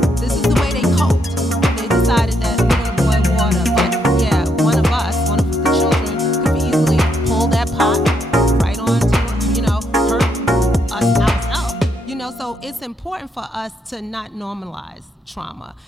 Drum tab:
HH |xxoxxxoxxxoxxxox|xxoxxxoxxxoxxxox|xxoxxxoxxxoxxxox|xxoxxxoxxxoxxxox|
SH |xxxxxxxxxxxxxxxx|xxxxxxxxxxxxxxxx|xxxxxxxxxxxxxxxx|xxxxxxxxxxxxxxxx|
CP |----x-------x---|----x-------x---|----x-------x---|----x-------x---|
SD |----o-------o---|----o-------o---|----o-------o---|----o-------o---|
BD |o---o---o---o---|o---o-----------|o---o---o---o---|o---o---o---o---|

HH |xxoxxxoxxxoxxxox|xxoxxxox--------|
SH |xxxxxxxxxxxxxxxx|xxxxxxxx--------|
CP |----x-------x---|----x-----------|
SD |----o-------o---|----o---o-------|
BD |o---o---o---o---|o---o---o-------|